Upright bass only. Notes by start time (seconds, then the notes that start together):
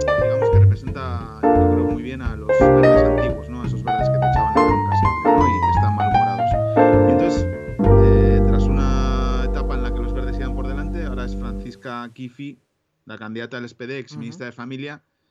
Already playing: D2
0.18 A2
0.53 G2
0.75 muted upright bass stroke
0.87 F2
1.21 D2
1.55 F2
1.90 D#2
2.25 D2
2.60 C2
2.94 A#1
3.29 D2
3.64 B1
3.85 muted upright bass stroke
3.99 C2
4.33 D2
4.68 G2
5.03 D#2
5.38 F2
5.75 G2
6.11 A#2
6.51 A2
6.93 G2
7.07 F2
7.21 D2
7.37 F2
7.52 D2
7.68 A#1
7.84 G1